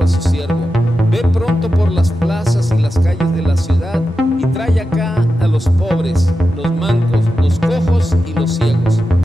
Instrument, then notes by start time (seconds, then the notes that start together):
analog synth bass
0.01 F2
0.25 F2
0.49 E3
0.74 A#2
0.99 A2
1.23 F2
1.48 E3
1.72 F2
1.97 F2
2.22 E3
2.46 A#2
2.71 A2
2.96 F2
3.20 E3
3.45 F2
3.69 F2
3.94 E3
4.18 C4
4.43 C3
4.68 F2
4.92 E3
5.17 A#2
5.41 A2
5.66 F2
5.90 E3
6.15 F2
6.40 F2
6.64 E3
6.89 A#2
7.13 A2
7.38 F2
7.62 E3
7.87 F2
8.12 F2
8.36 E3
8.61 A#2
8.86 A2
9.10 F2